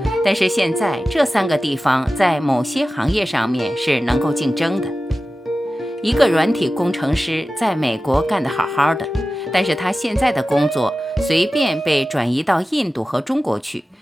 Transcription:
Already playing: steel-string acoustic guitar A#3
0.04 steel-string acoustic guitar A#2 A#4, kick
0.72 steel-string acoustic guitar F4
1.05 steel-string acoustic guitar F3, kick
1.40 steel-string acoustic guitar F4
2.07 steel-string acoustic guitar A#2 D4 F4, kick
2.16 steel-string acoustic guitar A4
2.74 steel-string acoustic guitar F4
3.08 steel-string acoustic guitar F3, kick
3.41 steel-string acoustic guitar G4
3.59 steel-string acoustic guitar A#4
4.10 steel-string acoustic guitar A#2 D4 F4 A#4, kick
4.78 steel-string acoustic guitar F4
5.10 steel-string acoustic guitar F3, kick
5.45 steel-string acoustic guitar A#4
5.79 steel-string acoustic guitar F4
6.12 steel-string acoustic guitar A#2 D4 F4 A#4, kick
6.80 steel-string acoustic guitar F4
7.13 steel-string acoustic guitar F3, kick
7.48 steel-string acoustic guitar A4
7.83 steel-string acoustic guitar F4
8.14 steel-string acoustic guitar D#3 A#4 D#5, kick
8.47 steel-string acoustic guitar G4
9.15 steel-string acoustic guitar A#3 G#4, kick
9.46 steel-string acoustic guitar A4
9.60 steel-string acoustic guitar A#4
10.16 steel-string acoustic guitar D#3 C#5, kick
10.51 steel-string acoustic guitar D#5
11.17 steel-string acoustic guitar A#3 C#5, kick
11.52 steel-string acoustic guitar D#5

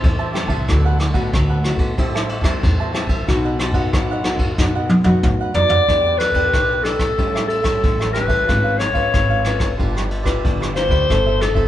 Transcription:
Already playing: nylon-string guitar G3 C4 E4, cavaquinho C5 E5 A5
0.04 upright bass E2, nylon-string guitar E3, kick, ride
0.19 cavaquinho C5 E5 A5
0.33 nylon-string guitar G3 C4 E4, cavaquinho G4 C5 E5 A5, cross-stick, ride
0.47 upright bass C2, cavaquinho C5 E5 A5, kick, ride
0.68 upright bass D2, nylon-string guitar D3 A3 B3 F#4, cavaquinho D4 A4 B4 F#5, kick, cross-stick, ride
0.85 cavaquinho A4 B4 F#5
0.99 muted cavaquinho stroke, cross-stick, ride
1.11 upright bass A1, nylon-string guitar A3 B3 F#4, cavaquinho A4 B4 F#5, kick, ride
1.32 upright bass D2, nylon-string guitar A2, cavaquinho D4 A4 B4 F#5, kick, cross-stick, ride
1.49 cavaquinho A4 B4 F#5
1.64 nylon-string guitar A3 B3 F#4, cross-stick, ride
1.76 upright bass E2, kick, ride
1.97 upright bass A1, nylon-string guitar A2 G3 C4 E4, cavaquinho G4 C5 E5 A5, kick, ride
2.15 cavaquinho C5 E5 A5, cross-stick
2.29 muted cavaquinho stroke, ride
2.41 upright bass E2, nylon-string guitar G3 C4 E4, cavaquinho C5 E5 A5, kick, cross-stick, ride
2.63 upright bass E2, nylon-string guitar E3, kick, ride
2.80 cavaquinho C5 E5 A5
2.93 nylon-string guitar G3 C4 E4, cavaquinho G4 C5 E5 A5, cross-stick, ride
3.06 upright bass A1, cavaquinho C5 E5 A5, kick, ride
3.27 upright bass B1, nylon-string guitar B2 B3 D#4 F#4, cavaquinho F#4 B4 D#5 F#5, kick, cross-stick, ride
3.44 cavaquinho B4 D#5 F#5
3.59 muted cavaquinho stroke, cross-stick, ride
3.71 upright bass F#2, nylon-string guitar B3 D#4 F#4, cavaquinho B4 D#5 F#5, kick, ride
3.93 upright bass B1, nylon-string guitar F#2, cavaquinho F#4 B4 D#5 F#5, kick, cross-stick, ride
4.11 cavaquinho B4 D#5 F#5
4.24 nylon-string guitar B3 D#4 F#4, cross-stick, ride
4.36 upright bass F#2, kick, ride
4.58 upright bass F#2, nylon-string guitar B2 B3 D#4 F#4, cavaquinho F#4 B4 D#5 F#5, kick, snare
4.75 cavaquinho B4 D#5 F#5
4.89 muted cavaquinho stroke, high tom
5.04 upright bass F#2, nylon-string guitar B3 D#4 F#4, cavaquinho B4 D#5 F#5, high tom
5.23 nylon-string guitar F#2, upright bass A2, kick, mid tom
5.41 cavaquinho B4 D#5 F#5
5.54 upright bass F#2, nylon-string guitar B3 D#4 F#4, cavaquinho F#4 B4 D#5 F#5, clarinet D5, floor tom
5.69 cavaquinho B4 D#5 F#5, floor tom
5.88 upright bass E2, nylon-string guitar E3 B3 D4 G4, cavaquinho E4 G4 B4 D5, kick, cross-stick, ride
6.05 cavaquinho G4 B4 D5
6.18 clarinet B4, muted cavaquinho stroke, cross-stick, ride
6.32 upright bass E2, nylon-string guitar B3, cavaquinho G4 B4 D5, kick, ride
6.36 nylon-string guitar D4 G4
6.53 upright bass B1, nylon-string guitar B2, cavaquinho E4 G4 B4 D5, kick, cross-stick, ride
6.71 cavaquinho G4 B4 D5
6.83 nylon-string guitar B3 D4 G4, clarinet A4, cross-stick, ride
6.99 kick, cross-stick, ride
7.18 upright bass A1, nylon-string guitar A2 G3 C#4 E4, cavaquinho G4 A4 C#5 E5, kick, ride
7.35 cavaquinho A4 C#5 E5, cross-stick
7.48 clarinet A4, muted cavaquinho stroke, ride
7.63 nylon-string guitar G3 C#4 E4, cavaquinho A4 C#5 E5, kick, cross-stick, ride
7.84 upright bass A1, nylon-string guitar E3, kick, ride
7.99 cavaquinho A4 C#5 E5, cross-stick
8.13 nylon-string guitar G3 C#4 E4, cavaquinho G4 A4 C#5 E5, clarinet B4, cross-stick, ride
8.27 upright bass A1, cavaquinho A4 C#5 E5, kick, ride
8.47 upright bass G#1, nylon-string guitar G#3 C#4 F4 B4, cavaquinho F4 B4 C#5 F5, kick, cross-stick, ride
8.64 cavaquinho B4 C#5 F5
8.78 clarinet C#5, muted cavaquinho stroke, cross-stick, ride
8.92 upright bass G#1, nylon-string guitar C#4, cavaquinho B4 C#5 F5, kick, ride
8.96 nylon-string guitar F4 B4
9.12 upright bass G#1, nylon-string guitar G#3, cavaquinho F4 B4 C#5 F5, kick, cross-stick, ride
9.30 cavaquinho B4 C#5 F5
9.45 nylon-string guitar C#4 F4 B4, cross-stick, ride
9.60 kick, cross-stick, ride
9.77 upright bass G1, nylon-string guitar G3 D4 F4 B4, cavaquinho F4 G4 B4 D5, kick, ride
9.95 cavaquinho G4 B4 D5, cross-stick
10.09 muted cavaquinho stroke, ride
10.23 nylon-string guitar D4 F4 B4, cavaquinho G4 B4 D5, kick, cross-stick, ride
10.44 upright bass G1, nylon-string guitar D3, kick, ride
10.60 cavaquinho G4 B4 D5, cross-stick
10.74 nylon-string guitar D4 F4, cavaquinho F4 G4 B4 D5, clarinet C5, cross-stick, ride
10.78 nylon-string guitar B4
10.88 upright bass D2, cavaquinho G4 B4 D5, kick, ride
11.09 upright bass G1, nylon-string guitar G3 C4 E4 A4, cavaquinho E4 A4 C5 E5, kick, cross-stick, ride
11.26 cavaquinho A4 C5 E5
11.41 clarinet A4, muted cavaquinho stroke, cross-stick, ride
11.53 upright bass G1, nylon-string guitar C4 E4 A4, cavaquinho A4 C5 E5, kick, ride

